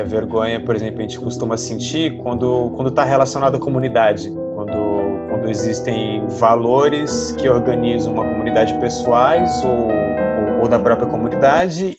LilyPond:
<<
  \new Staff \with { instrumentName = "Grand piano" } { \time 4/4 \key e \minor \tempo 4 = 105 r1 | r2 r8 e''4 c''8 | e''8 d''8 c''8 b'8 g'4. a'8 | b'8 c''8 b'4 dis''8 fis''4 dis''8 |
fis''8 e''8 dis''8 c''8 b'4. c''8 | }
  \new Staff \with { instrumentName = "Grand piano" } { \time 4/4 \key e \minor e,16 e'16 b16 g'16 b,16 e'16 b16 g'16 b,16 e'16 b16 g'16 b,16 e'16 b16 g'16 | e,16 e'16 c'16 a'16 e16 e'16 c'16 a'16 e16 e'16 c'16 a'16 e16 e'16 c'16 a'16 | e,16 e'16 b16 g'16 b,16 e'16 b16 g'16 b,16 e'16 b16 g'16 b,16 e'16 b16 g'16 | dis,16 b16 dis16 fis'16 dis16 b16 dis16 fis'16 dis,16 b16 dis16 fis'16 dis16 b16 dis16 fis'16 |
dis,16 b16 a16 fis'16 dis16 b16 a16 fis'16 dis,16 b16 a16 fis'16 dis16 b16 a16 fis'16 | }
>>